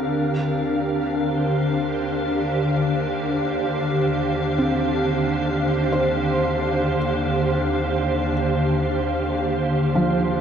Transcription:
0.00 10.40 D3 medium
0.00 1.35 C4 medium
0.00 10.40 D4 medium
0.00 10.40 G4 medium
0.00 3.10 A#4 medium
0.00 10.40 F5 medium
0.11 10.40 D#2 medium
1.00 10.40 C5 medium
4.58 6.98 C4 medium
5.92 8.32 C5 medium
9.95 10.40 F3 medium

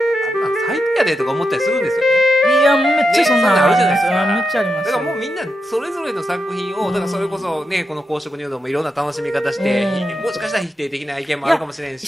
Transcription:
0.00 0.16 A#4 medium
0.14 0.33 A4 medium
0.34 0.57 G4 medium
0.56 0.79 A4 medium
0.77 0.97 A#4 medium
0.99 1.08 A4 medium
1.19 1.61 G4 medium
1.60 1.83 C5 medium
1.81 2.00 A#4 medium
2.01 2.44 C5 loud
2.43 2.67 D5 loud
2.65 2.83 D#5 medium
2.84 3.25 F5 medium
3.25 3.49 D#5 loud
3.47 3.69 D5 medium
3.68 3.92 F#5 loud
3.91 4.13 G5 medium
4.11 4.56 D#5 medium
4.55 5.02 D5 medium
5.01 5.46 A4 medium
5.47 8.20 G4 medium
9.14 9.59 A#4 medium
9.58 9.82 C5 medium
9.81 10.00 D5 medium
10.01 10.43 D#5 medium
10.43 10.62 D5 medium

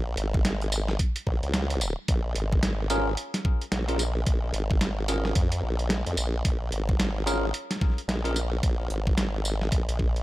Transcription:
0.00 0.16 A#1 loud
0.17 0.98 G#1 medium
0.17 closed hi-hat medium
0.34 kick loud
0.45 snare loud
0.45 closed hi-hat medium
0.62 closed hi-hat soft
0.72 closed hi-hat medium
0.72 tambourine medium
0.88 snare medium
0.99 kick loud
0.99 closed hi-hat medium
1.16 closed hi-hat medium
1.27 1.41 A#1 loud
1.27 kick medium
1.43 1.95 C#2 medium
1.43 closed hi-hat soft
1.54 snare loud
1.54 closed hi-hat medium
1.70 closed hi-hat medium
1.81 closed hi-hat medium
1.81 tambourine medium
2.08 2.34 A#1 loud
2.08 kick loud
2.08 closed hi-hat medium
2.35 3.16 G#1 loud
2.35 closed hi-hat medium
2.52 kick loud
2.63 snare loud
2.63 closed hi-hat medium
2.90 3.08 C#4 medium
2.90 3.08 F4 medium
2.90 3.08 G#4 medium
2.90 3.08 A#4 loud
2.90 closed hi-hat medium
2.90 tambourine medium
3.17 closed hi-hat medium
3.34 snare soft
3.34 closed hi-hat medium
3.45 kick loud
3.61 closed hi-hat soft
3.72 4.25 A#1 loud
3.72 snare loud
3.72 closed hi-hat medium
3.88 4.02 C#4 medium
3.88 4.02 F4 medium
3.88 4.02 G#4 medium
3.88 4.02 A#4 medium
3.88 closed hi-hat medium
3.99 closed hi-hat medium
3.99 tambourine medium
4.26 4.52 A#1 loud
4.26 kick loud
4.26 closed hi-hat medium
4.53 5.34 G#1 medium
4.53 closed hi-hat medium
4.71 kick loud
4.81 snare loud
4.81 closed hi-hat medium
5.08 5.34 C#4 medium
5.08 5.34 F4 medium
5.08 5.34 G#4 medium
5.08 5.34 A#4 medium
5.08 closed hi-hat medium
5.08 tambourine medium
5.25 snare medium
5.35 5.61 F2 medium
5.35 kick loud
5.35 closed hi-hat medium
5.52 closed hi-hat medium
5.63 6.04 A#1 loud
5.79 closed hi-hat soft
5.90 snare loud
5.90 closed hi-hat medium
6.07 6.16 F2 loud
6.07 closed hi-hat medium
6.17 6.43 A#1 medium
6.17 closed hi-hat medium
6.17 tambourine medium
6.45 6.70 A#1 loud
6.45 kick loud
6.45 closed hi-hat medium
6.72 7.52 G#1 medium
6.72 closed hi-hat medium
6.89 kick loud
7.00 snare loud
7.00 closed hi-hat medium
7.26 7.45 C#4 loud
7.26 7.45 F4 medium
7.26 7.45 G#4 medium
7.26 7.45 A#4 loud
7.26 closed hi-hat medium
7.26 tambourine medium
7.54 closed hi-hat medium
7.71 snare soft
7.71 closed hi-hat medium
7.76 snare soft
7.81 kick loud
7.81 snare soft
7.90 snare soft
7.98 closed hi-hat soft
8.08 8.61 A#1 loud
8.08 snare loud
8.08 closed hi-hat medium
8.25 8.38 C#4 medium
8.25 8.38 F4 medium
8.25 8.38 G#4 medium
8.25 8.38 A#4 medium
8.25 closed hi-hat medium
8.36 closed hi-hat medium
8.36 tambourine medium
8.63 8.89 A#1 loud
8.63 kick loud
8.63 closed hi-hat medium
8.90 9.71 G#1 loud
8.90 closed hi-hat medium
9.07 kick loud
9.18 snare loud
9.18 closed hi-hat medium
9.45 closed hi-hat medium
9.45 tambourine medium
9.61 snare soft
9.72 9.86 A#1 loud
9.72 kick loud
9.72 closed hi-hat medium
9.89 10.22 A#1 loud
9.89 closed hi-hat medium
9.99 kick medium
10.16 closed hi-hat soft

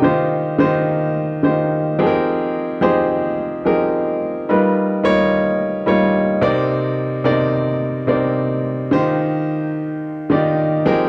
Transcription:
0.00 0.39 D#3 medium
0.00 0.39 D#4 medium
0.00 0.39 F4 medium
0.00 0.39 G4 medium
0.00 0.18 D#5 medium
0.04 0.40 C5 medium
0.59 1.12 D#3 medium
0.59 1.12 D#4 medium
0.59 1.12 F4 medium
0.59 1.12 G4 medium
0.59 1.12 C5 loud
1.43 1.95 D#3 medium
1.43 1.96 D#4 medium
1.43 1.96 F4 medium
1.43 1.96 G4 medium
1.43 1.96 C5 medium
1.98 2.66 F3 medium
1.98 2.67 C4 medium
1.98 2.67 D#4 medium
1.98 2.67 G4 medium
1.98 2.67 G#4 medium
1.98 2.07 A4 medium
2.06 2.70 A#4 loud
2.81 3.34 F3 medium
2.81 3.34 C4 medium
2.81 3.34 D#4 medium
2.81 3.34 G4 medium
2.81 3.34 G#4 medium
2.81 3.34 C5 medium
3.65 4.17 F3 medium
3.65 4.17 C4 medium
3.65 4.18 D#4 medium
3.65 4.18 G4 medium
3.65 4.18 G#4 medium
3.65 4.18 A#4 medium
4.49 4.84 G3 medium
4.49 4.84 D#4 medium
4.49 4.84 F4 medium
4.49 4.85 A#4 medium
4.49 4.85 B4 medium
5.03 5.56 G3 medium
5.03 5.56 D#4 medium
5.03 5.56 F4 medium
5.03 5.56 A#4 medium
5.03 5.57 C#5 loud
5.86 6.39 G3 medium
5.86 6.39 D#4 medium
5.86 6.39 F4 medium
5.86 6.39 A#4 medium
5.86 6.40 C#5 medium
6.41 7.10 C3 medium
6.41 7.10 C4 medium
6.41 7.10 D#4 medium
6.41 7.10 A#4 medium
6.41 7.10 D5 loud
7.24 7.77 C3 medium
7.24 7.77 C4 medium
7.24 7.77 D#4 medium
7.24 7.78 A#4 medium
7.24 7.78 D5 medium
8.07 8.60 C3 medium
8.07 8.61 C4 medium
8.07 8.61 D#4 medium
8.07 8.61 A#4 medium
8.07 8.61 D5 medium
8.91 9.62 D#3 medium
8.91 9.63 D#4 medium
8.91 9.63 F4 medium
8.91 9.63 G4 medium
8.91 9.63 C5 loud
10.30 10.82 D#3 medium
10.30 10.83 D#4 medium
10.30 10.83 F4 medium
10.30 10.83 G4 medium
10.30 10.83 D5 medium
10.85 11.09 F3 loud
10.85 11.09 C4 medium
10.85 11.09 D#4 medium
10.85 11.09 G4 medium
10.85 11.09 G#4 medium
10.85 11.09 A#4 loud

